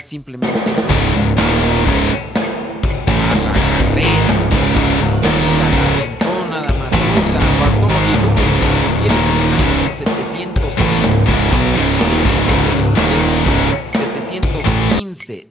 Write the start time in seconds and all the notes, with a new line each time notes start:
0.42 snare
0.55 snare
0.66 snare
0.78 snare
0.90 C#1 C#2 G#2 C#3, kick, china
1.14 C#1 C#2 G#2
1.37 D#1 D#2 A#2 D#3, snare, china
1.85 C#1 C#2 G#2 C#3, kick, china
2.35 snare, china
2.83 kick, china
3.07 A1 A2 E3 A3, kick
3.31 C#1 C#2 G#2, snare, china
3.54 C#1 C#2 G#2 C#3, kick
3.78 C#1 C#2 G#2, kick, china
4.03 G#1 G#2 D#3 G#3
4.27 C#1 C#2 G#2, snare, china
4.51 C#1 C#2 G#2 C#3, kick
4.75 C#1 C#2 G#2 C#3, kick, china, crash
4.99 C#1 C#2 G#2
5.23 D#1 D#2 A#2 D#3, snare, china
5.72 C#1 C#2 G#2 C#3, kick, china
6.21 snare, china
6.68 kick, china
6.93 A1 A2 E3 A3, kick
7.17 C#1 C#2 G#2, snare, china
7.40 C#1 C#2 G#2 C#3, kick
7.65 C#1 C#2 G#2, kick, china
7.89 G#1 G#2 D#3 G#3
8.13 C#1 C#2 G#2, snare, china
8.37 C#1 C#2 G#2 C#3, kick
8.61 C#1 C#2 G#2 C#3, kick, china, crash
8.85 C#1 C#2 G#2
9.07 D#1 D#2 A#2 D#3, snare, china
9.58 C#1 C#2 G#2 C#3, kick, china
10.06 snare, china
10.56 kick, china
10.77 A1 A2 E3 A3, kick
11.02 C#1 C#2 G#2, snare, china
11.26 C#1 C#2 G#2 C#3, kick
11.52 B1 B2 F#3 B3, kick, china
11.74 C#1 C#2 G#2 C#3
11.98 D#1 D#2 A#2 D#3, snare, china
12.23 C#1 C#2 G#2 C#3, kick
12.47 C#1 C#2 G#2 C#3, kick, china, crash
12.72 C#1 C#2 G#2
12.95 D#1 D#2 A#2 D#3, snare, china
13.44 C#1 C#2 G#2 C#3, kick, china
13.94 snare, china
14.42 kick, china
14.65 A1 A2 E3 A3, kick
14.90 C#1 C#2 G#2, snare, china